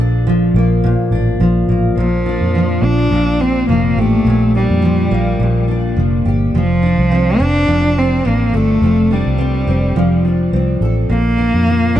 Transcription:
Already playing: A#1 A#2 F3 A#3 A4
0.00 D4
0.27 F3
0.54 A#1 A#3
0.84 A#2
1.11 A1 D4
1.40 A#1 F3
1.68 A1 A#3
1.97 A#1 A#2 F3
2.26 D4
2.41 F2
2.55 F3
2.82 A#1 D4
3.11 A#1 A#2
3.40 C4 D4
3.69 F1 F3 A#3
3.97 A1 A3 G4
4.25 A#1 A#2
4.55 G3 D4
4.70 F2
4.82 F3
5.11 A#1 A#3
5.39 A#1 A#2
5.68 D4
5.97 F1 F3
6.25 G1 G4
6.54 F1 F3
6.83 D4
6.98 C2
7.12 C4
7.40 F1 C4 D4
7.68 F1 F3
7.97 C4 D4
8.25 A1 A#3 C4
8.54 G1 A3 A4
8.82 F1 F3
9.11 G3 D4
9.26 C2
9.38 C4
9.67 F1 C4
9.96 F1 F3
10.25 D4
10.52 C2 C4
10.81 A1 A4
11.10 A#1 A#2 A#3
11.38 D4
11.54 F2
11.67 F3
11.96 A#1 A#3 D4

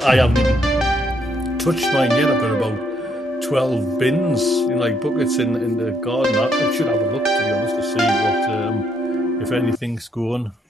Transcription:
0.07 C4 E4 F4 D5, impact
0.36 C5
0.45 C5
0.63 D5
0.81 G5
1.83 G5
2.10 D5
3.02 C4 E4 F4 D5
5.96 C4 E4 F4 D5
6.24 C5
6.33 C5
6.52 D5
7.25 G5
7.99 F5
8.09 G5
8.91 C4 E4 F4 D5, riser

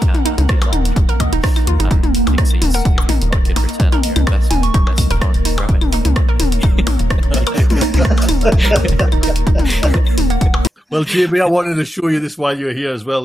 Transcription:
Already playing: A#3 A#4 F#5
0.02 kick, closed hi-hat
0.14 closed hi-hat, high tom
0.25 D#4, closed hi-hat
0.38 C#2, closed hi-hat, high tom
0.49 kick, cross-stick, closed hi-hat
0.62 closed hi-hat, percussion blips
0.73 D#1 D#4, closed hi-hat, high tom, claves
0.85 closed hi-hat
0.96 D#1, kick, closed hi-hat
1.09 A#4, closed hi-hat
1.20 C#2 D#5, kick, closed hi-hat, percussion blips
1.32 D#1 D#4, closed hi-hat
1.44 D#4, kick, cross-stick, closed hi-hat
1.56 D#4, closed hi-hat, claves
1.67 D#2 F4, closed hi-hat
1.80 G#1 D#4, closed hi-hat
1.91 D#1 D#4, kick, closed hi-hat
2.03 closed hi-hat, high tom
2.15 D#5, open hi-hat
2.27 C#2, closed hi-hat, high tom, percussion blips
2.38 D#4, kick, cross-stick, closed hi-hat
2.51 claves
2.62 D#1, open hi-hat, high tom
2.74 A#4 F#5, closed hi-hat
2.85 D#1 F#5, kick, closed hi-hat
2.98 percussion blips
3.09 A#1 D#4, open hi-hat, high tom, percussion blips
3.21 D#1, closed hi-hat
3.32 kick, cross-stick, closed hi-hat, claves
3.45 closed hi-hat
3.56 A#1 D#4, open hi-hat, percussion blips
3.69 closed hi-hat
3.80 kick, closed hi-hat
3.92 A#4, closed hi-hat, high tom
4.03 open hi-hat
4.16 C#2, closed hi-hat, high tom, claves
4.27 D#4, kick, cross-stick, closed hi-hat, percussion blips
4.50 D#1 G#5, open hi-hat, high tom
4.63 C#6, closed hi-hat
4.74 D#1 D#4 C#5 C#6, kick, closed hi-hat
4.87 percussion blips
4.98 C#2, kick, open hi-hat, claves
5.11 D#1 A#4, closed hi-hat
5.21 kick, cross-stick, closed hi-hat
5.34 D#1, closed hi-hat
5.45 D#4, open hi-hat
5.58 closed hi-hat, percussion blips
5.69 D#1, kick, closed hi-hat
5.81 closed hi-hat, high tom, claves
5.92 D#4, open hi-hat
6.05 C#2, closed hi-hat, high tom
6.16 kick, cross-stick, closed hi-hat, percussion blips
6.29 A#4
6.40 D#1, open hi-hat, high tom
6.52 closed hi-hat
6.63 D#1 D#4, kick, closed hi-hat, claves
6.87 A#1, open hi-hat, high tom, percussion blips
6.99 D#1, closed hi-hat
7.10 D#4, kick, cross-stick, closed hi-hat
7.23 closed hi-hat
7.34 A#1, open hi-hat, percussion blips
7.47 A#4, closed hi-hat, claves, percussion blips
7.58 kick, closed hi-hat
7.70 closed hi-hat, high tom
7.81 D#4, open hi-hat, percussion blips
7.94 C#2, closed hi-hat, high tom
8.05 kick, cross-stick, closed hi-hat
8.18 closed hi-hat, percussion blips
8.29 D#1 D#4, open hi-hat, high tom, claves
8.41 closed hi-hat
8.52 D#1, kick, closed hi-hat
8.65 A#4, closed hi-hat
8.76 C#2, kick, open hi-hat, percussion blips
8.88 D#1, closed hi-hat
8.99 A#3, kick, cross-stick, closed hi-hat
9.12 D#1 D#4, closed hi-hat, claves
9.23 D#4, open hi-hat
9.36 closed hi-hat
9.47 D#1 D#4, kick, closed hi-hat
9.59 closed hi-hat, high tom
9.70 open hi-hat
9.83 C#2, closed hi-hat, high tom, percussion blips
9.94 D#4, kick, cross-stick, closed hi-hat
10.07 claves
10.18 D#1, open hi-hat, high tom
10.30 A#3 F#5, closed hi-hat
10.41 D#1 F#5, kick, closed hi-hat
10.54 percussion blips

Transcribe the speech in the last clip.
can at the allotment. And um, I think seeds give you quite a good return on your investment, unless you can't grow anything like me. You know? Well, JB, I wanted to show you this while you're here as well.